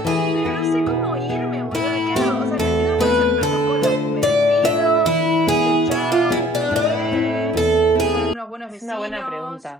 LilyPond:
<<
  \new Staff \with { instrumentName = "Twelve-string acoustic guitar" } { \time 2/4 \key a \minor \tempo 4 = 72 gis'4. r8 | e'8 g'8 a'8 b'8 | a'8 c''8 d''8 e''8 | e'8 gis'8 e'16 f'16 e'16 d'16 |
e'4 a'8 gis'8 | }
  \new Staff \with { instrumentName = "Nylon-string guitar" } { \time 2/4 \key a \minor e8 <b e' gis'>8 b,8 <b e' gis'>8 | a,8 <a b c'>8 e,8 <a b c'>8 | d8 <a d' f'>8 a,8 <a d' f'>8 | e8 <b e' gis'>8 b,8 <b e' gis'>8 |
a,8 <a c' e'>8 e,8 <a c' e'>8 | }
>>